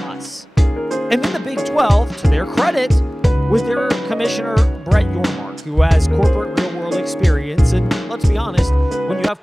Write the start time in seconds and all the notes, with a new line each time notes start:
Already playing: C#3 G#3 D#4 F#4 B4
0.24 shaker
0.57 D#3 A#3 C#4 F4 G#4, kick, closed hi-hat
0.76 A#4
0.91 D#3 A#3 C#4 F4 G#4 C5, shaker
1.23 snare, closed hi-hat
1.56 D#3 A#3 C#4 F4 G#4 C#5, shaker
1.90 kick, closed hi-hat
2.10 snare
2.24 D#3 A#3 C#4 F4 G#4, kick, shaker
2.57 snare, closed hi-hat
2.90 D#3 A#3 C#4 F4 G#4, kick, shaker
3.23 C#2 C#3 G#3 D#4 F#4 B4, kick, closed hi-hat
3.57 C#3 G#3 D#4 F#4 B4, shaker
3.77 C#5
3.90 B4, snare, closed hi-hat
4.10 D#5
4.23 C#3 G#3 D#4 F#4 B4 C#5, shaker
4.57 kick, closed hi-hat
4.91 F#2 C#3 G#3 D#4 F#4 B4, kick, shaker
5.24 snare, closed hi-hat
5.58 shaker
5.77 D2
5.90 D#2 D#3 A#3 C#4 F4 G#4, kick, closed hi-hat
6.11 A#4
6.23 D#3 A#3 C#4 F4 G#4 C5, kick, shaker
6.57 snare, closed hi-hat
6.90 D#3 A#3 C#4 F4 G#4 C#5, shaker
7.23 kick, closed hi-hat
7.57 A#1 D#3 A#3 C#4 F4 G#4, kick, shaker
7.91 snare, closed hi-hat
8.23 C#2 D#3 A#3 C#4 F4 G#4, kick, shaker
8.57 C#2 C#3 G#3 D#4 F#4 B4, kick, closed hi-hat
8.91 C#3 G#3 D#4 F#4 B4, shaker
9.10 C#5
9.24 B4, snare, closed hi-hat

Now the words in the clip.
us. And then the Big 12, to their credit, with their commissioner, Brett Yormark, who has corporate real world experience. And let's be honest, when you have